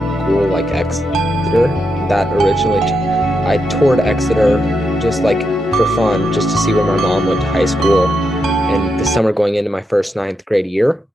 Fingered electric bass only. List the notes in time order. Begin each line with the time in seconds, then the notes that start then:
Already playing: B1
0.72 E1
1.13 F#1
1.76 F#1
2.38 F#1
3.22 F#1
4.05 C#2
4.47 D2
5.72 A1
6.55 A1
7.38 C#2
7.80 D2
8.42 D2
9.05 D2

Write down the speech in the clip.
school like Exeter. That originally, t- I toured Exeter just like for fun, just to see where my mom went to high school. And the summer going into my first ninth grade year.